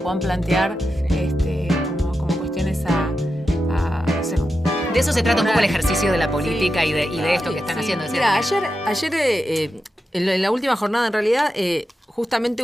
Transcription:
0.00 1.07 E3 medium
0.00 1.07 G3 medium
0.00 1.07 A3 medium
0.00 1.07 C4 medium
0.00 0.29 E4 medium
0.00 0.29 G4 medium
0.00 0.29 A4 medium
0.00 0.29 C5 medium
0.07 muted fingered electric bass stroke soft
0.21 0.57 A1 medium
0.21 closed hi-hat medium
0.50 0.87 E4 medium
0.50 0.61 E4 medium
0.50 0.88 G4 medium
0.50 0.61 G4 medium
0.50 0.88 A4 medium
0.50 0.88 C5 medium
0.50 0.62 C5 loud
0.50 0.62 E5 loud
0.50 snare loud
0.50 closed hi-hat medium
0.80 0.92 C2 medium
0.80 closed hi-hat medium
0.95 1.07 C#2 medium
1.10 1.81 D2 medium
1.10 1.95 D3 medium
1.10 3.46 D3 medium
1.10 3.45 F#3 medium
1.10 3.45 A3 medium
1.10 3.45 C4 medium
1.10 1.47 D4 medium
1.10 1.47 F#4 medium
1.10 1.47 A4 medium
1.10 1.47 C5 loud
1.10 kick loud
1.10 snare medium
1.10 closed hi-hat medium
1.39 kick medium
1.39 closed hi-hat medium
1.69 1.80 C4 medium
1.69 2.06 D4 medium
1.69 2.06 F#4 medium
1.69 1.80 F#4 medium
1.69 2.07 A4 medium
1.69 1.80 A4 loud
1.69 2.07 C5 loud
1.69 1.81 D5 loud
1.69 snare loud
1.69 closed hi-hat medium
1.85 closed hi-hat soft
1.99 2.11 C2 medium
1.99 kick medium
1.99 closed hi-hat medium
2.13 2.25 D2 medium
2.13 closed hi-hat medium
2.29 2.66 D4 medium
2.29 2.66 F#4 medium
2.29 2.66 A4 medium
2.29 2.66 C5 loud
2.29 snare loud
2.29 closed hi-hat medium
2.44 muted fingered electric bass stroke soft
2.58 2.82 D2 medium
2.58 closed hi-hat medium
2.88 3.12 A1 loud
2.88 2.98 C4 medium
2.88 3.25 D4 medium
2.88 3.25 F#4 medium
2.88 2.99 F#4 medium
2.88 3.26 A4 medium
2.88 2.99 A4 medium
2.88 3.26 C5 medium
2.88 2.99 D5 medium
2.88 snare loud
2.88 closed hi-hat medium
3.18 3.41 D3 loud
3.18 closed hi-hat medium
3.47 4.18 E2 loud
3.47 5.83 D3 medium
3.47 4.33 E3 medium
3.47 5.84 E3 medium
3.47 5.83 G#3 medium
3.47 5.83 B3 medium
3.47 3.84 D4 medium
3.47 3.85 E4 medium
3.47 3.85 G#4 medium
3.47 3.85 B4 medium
3.47 kick loud
3.47 snare medium
3.47 closed hi-hat medium
3.78 kick medium
3.78 closed hi-hat medium
4.07 4.17 B3 medium
4.07 4.44 D4 medium
4.07 4.44 E4 medium
4.07 4.17 E4 medium
4.07 4.44 G#4 medium
4.07 4.18 G#4 medium
4.07 4.44 B4 loud
4.07 4.18 D5 medium
4.07 snare loud
4.07 closed hi-hat loud
4.36 4.48 D2 medium
4.36 kick medium
4.36 closed hi-hat medium
4.50 4.63 E2 medium
4.50 closed hi-hat medium
4.64 5.07 B3 loud
4.64 5.03 D4 medium
4.64 5.03 E4 medium
4.64 5.08 G#4 medium
4.64 5.03 G#4 medium
4.64 5.04 B4 loud
4.64 5.07 D5 loud
4.64 snare loud
4.64 closed hi-hat medium
4.82 muted fingered electric bass stroke soft
4.94 5.31 E2 medium
4.94 closed hi-hat medium
5.24 5.36 B3 medium
5.24 5.62 D4 medium
5.24 5.62 E4 medium
5.24 5.36 E4 medium
5.24 5.62 G#4 medium
5.24 5.36 G#4 medium
5.24 5.62 B4 medium
5.24 5.37 D5 loud
5.24 snare medium
5.40 snare medium
5.55 5.67 G#2 medium
5.55 snare medium
5.69 5.81 F#1 medium
5.69 snare medium
5.82 9.68 G1 medium
5.82 9.68 G2 medium
5.82 8.98 D3 medium
5.82 8.98 G3 medium
5.82 8.97 B3 medium
5.82 8.98 B3 medium
5.82 9.67 D4 medium
5.82 9.72 D4 medium
5.82 9.67 F#4 medium
5.82 9.73 F#4 medium
5.82 8.97 G4 medium
5.82 9.68 G4 medium
5.82 9.69 B4 medium
5.82 8.97 D5 loud
5.82 kick medium
5.82 splash medium
5.87 9.73 B4 medium
5.87 9.74 D5 medium

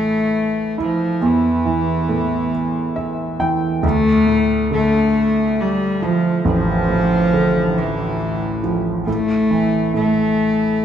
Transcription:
0.00 2.09 A2 medium
0.00 0.74 E3 soft
0.00 0.75 A3 medium
0.78 2.49 E4 soft
0.83 1.27 F3 medium
1.21 3.79 E2 medium
1.26 3.42 E3 medium
1.65 3.36 E3 soft
2.09 3.80 A2 soft
2.96 3.37 E5 medium
3.39 3.82 E3 soft
3.39 3.80 G5 medium
3.83 6.41 D2 medium
3.83 4.68 A3 medium
4.27 5.98 A2 soft
4.71 6.42 D3 soft
4.71 5.62 A3 medium
5.61 6.06 G3 medium
6.02 7.73 F3 soft
6.02 6.46 F3 medium
6.45 9.03 A1 medium
6.45 7.79 F3 medium
6.89 8.60 A2 soft
7.33 9.04 D3 soft
7.78 8.75 E3 medium
8.63 9.06 F3 soft
9.07 9.92 A2 medium
9.07 9.91 A3 medium
9.51 10.85 E3 soft
9.94 10.85 A2 soft
9.94 10.85 A3 medium

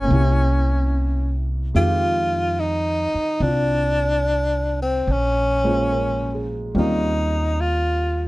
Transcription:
0.00 0.10 A3 soft
0.00 0.04 A#3 soft
0.00 1.72 A#3 soft
0.00 1.47 C#4 medium
0.07 1.71 C2 medium
0.07 1.73 C3 soft
0.07 1.75 C#4 soft
0.12 1.76 E4 soft
0.12 1.74 G4 soft
1.74 3.09 F2 medium
1.74 5.07 D#3 soft
1.74 5.07 G#3 soft
1.74 3.39 C4 soft
1.74 3.42 F4 soft
1.74 2.61 F4 medium
1.74 5.08 G4 medium
2.60 3.44 D#4 medium
3.14 muted upright bass stroke soft
3.40 5.03 C2 medium
3.40 5.07 C4 soft
3.40 5.08 D4 soft
3.40 4.80 D4 medium
3.40 5.08 F4 soft
4.82 5.13 C4 medium
5.07 6.71 A#1 medium
5.12 6.58 C#4 medium
5.64 6.75 G#3 soft
5.64 6.74 A#3 soft
5.64 6.74 C#4 soft
5.64 6.75 F4 medium
5.64 6.76 C5 soft
5.92 6.57 A#4 soft
6.35 6.93 G#4 soft
6.75 8.28 D#2 medium
6.75 8.28 G3 soft
6.75 8.28 A#3 soft
6.75 8.28 C4 soft
6.75 8.28 C#4 soft
6.75 7.62 D#4 medium
6.75 8.28 F4 medium
7.61 8.28 F4 medium

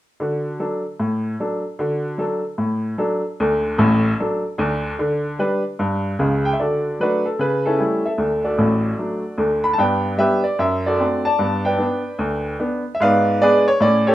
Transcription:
0.20 0.54 D3 medium
0.20 0.43 F#4 soft
0.59 0.82 F#3 soft
0.59 0.82 D4 soft
0.59 0.82 A4 soft
1.00 1.34 A2 medium
1.40 1.62 F#3 soft
1.40 1.62 D4 soft
1.40 1.62 A4 soft
1.79 2.13 D3 medium
1.79 2.02 F#4 soft
2.18 2.40 F#3 soft
2.18 2.41 D4 soft
2.18 2.41 A4 soft
2.58 2.93 A2 medium
2.98 3.20 F#3 medium
2.98 3.21 D4 soft
2.98 3.21 A4 soft
3.40 3.72 D2 medium
3.40 3.72 D3 medium
3.78 4.11 A1 medium
3.78 4.11 A2 medium
4.20 4.42 F#3 soft
4.20 4.42 D4 soft
4.20 4.42 A4 soft
4.58 4.91 D2 medium
4.58 4.91 D3 medium
4.99 5.33 D3 medium
5.39 5.61 G3 soft
5.39 5.62 D4 medium
5.39 5.62 B4 medium
5.79 6.13 G2 medium
6.19 6.51 C#2 medium
6.19 6.51 C#3 medium
6.45 6.52 G5 medium
6.53 6.60 E5 medium
6.60 6.94 D3 soft
6.60 6.98 F#4 soft
6.60 6.98 A4 soft
6.60 7.00 D5 soft
7.00 7.22 F#3 soft
7.00 7.22 A3 soft
7.00 7.25 D4 medium
7.00 7.25 F#4 medium
7.00 7.26 B4 medium
7.26 7.40 A4 soft
7.39 7.73 C#3 medium
7.39 7.66 B4 medium
7.66 8.03 C#4 soft
7.66 7.79 E4 soft
7.66 8.05 A4 medium
7.79 8.01 G3 soft
7.79 8.01 A3 soft
7.79 8.02 E4 soft
8.06 8.43 A4 soft
8.06 8.45 E5 medium
8.18 8.51 D2 soft
8.18 8.51 D3 soft
8.44 9.35 F#4 soft
8.44 9.35 A4 soft
8.44 9.39 D5 medium
8.58 8.91 A1 medium
8.58 8.91 A2 medium
8.99 9.21 F#3 soft
8.99 9.22 A3 soft
8.99 9.21 D4 soft
9.38 9.70 D2 medium
9.38 9.71 D3 medium
9.64 9.72 B5 medium
9.73 9.80 A5 medium
9.78 10.13 G2 medium
9.78 10.02 B3 soft
9.78 10.17 B4 soft
9.78 10.17 D5 soft
9.78 10.19 G5 medium
10.17 10.40 G3 soft
10.17 10.40 B3 soft
10.17 10.41 D4 soft
10.17 10.43 G4 medium
10.17 10.44 B4 medium
10.17 10.45 E5 medium
10.44 10.59 D5 medium
10.59 10.93 F#2 medium
10.59 10.85 E5 medium
10.86 11.24 F#4 medium
10.86 11.24 A4 soft
10.86 11.25 D5 medium
10.99 11.21 A3 soft
10.99 11.22 C4 soft
10.99 11.22 D4 soft
11.25 11.63 D5 medium
11.25 11.65 A5 medium
11.39 11.73 G2 medium
11.39 11.62 B3 soft
11.65 12.56 B4 soft
11.65 12.56 D5 soft
11.65 12.60 G5 medium
11.78 12.01 B3 soft
11.78 12.01 D4 soft
12.19 12.53 D2 medium
12.60 12.82 B3 medium
12.60 12.82 D4 soft
12.95 13.00 E5 medium
13.00 13.34 G#2 medium
13.00 13.24 B3 soft
13.00 13.39 B4 medium
13.00 13.39 D5 medium
13.00 13.41 F5 medium
13.41 13.63 G#3 soft
13.41 13.63 B3 soft
13.41 13.64 D4 medium
13.41 13.66 G#4 medium
13.41 13.66 B4 medium
13.41 13.67 D5 medium
13.68 13.81 C#5 medium
13.80 14.14 A2 medium
13.80 14.04 C#4 soft
13.80 14.07 D5 medium
14.07 14.14 G4 medium
14.07 14.14 A4 medium
14.07 14.14 C#5 medium

